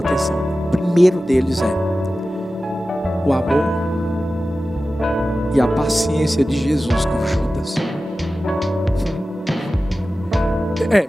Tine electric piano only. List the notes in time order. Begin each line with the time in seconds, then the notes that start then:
0.03 F3 D4 E4 C#5
0.09 F#3
1.58 F#3 D4 E4 C#5
2.63 E5 G#5
2.89 D5 F#5
3.06 C#5 E5
3.32 B4 D5
3.47 A3 D4 E4 B4
5.00 A3 D4 E4
5.04 B4
5.60 A3 D4 E4
5.64 G#4
5.70 A4
6.89 E3 D4 E4
6.93 F#3 C#5
8.44 F#3 D4 E4
8.48 C#5
10.31 A3 D4 E4
10.36 B4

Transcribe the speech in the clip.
atenção. O primeiro deles é o amor e a paciência de Jesus com Judas. Hum. É,